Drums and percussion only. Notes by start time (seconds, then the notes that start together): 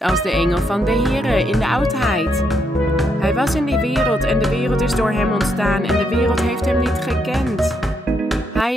0.09 cajon bass
0.33 cajon slap
0.57 cajon bass
0.81 cajon slap
1.05 cajon bass
1.30 cajon slap
1.54 cajon bass
1.78 cajon slap
2.02 cajon bass
2.27 cajon slap
2.50 cajon bass
2.75 cajon slap
2.99 cajon bass
3.23 cajon slap
3.47 cajon bass
3.72 cajon slap
3.96 cajon bass
4.20 cajon slap
4.44 cajon bass, cajon slap
4.68 cajon slap
4.92 cajon bass
5.17 cajon slap
5.41 cajon bass, cajon slap
5.65 cajon slap
5.89 cajon bass
6.14 cajon slap
6.38 cajon bass, cajon slap
6.62 cajon slap
6.86 cajon bass, cajon slap
7.10 cajon slap
7.34 cajon bass
7.47 cajon bass
7.59 cajon bass
7.71 cajon bass
7.83 cajon bass
8.07 cajon slap
8.31 cajon bass, cajon slap
8.55 cajon slap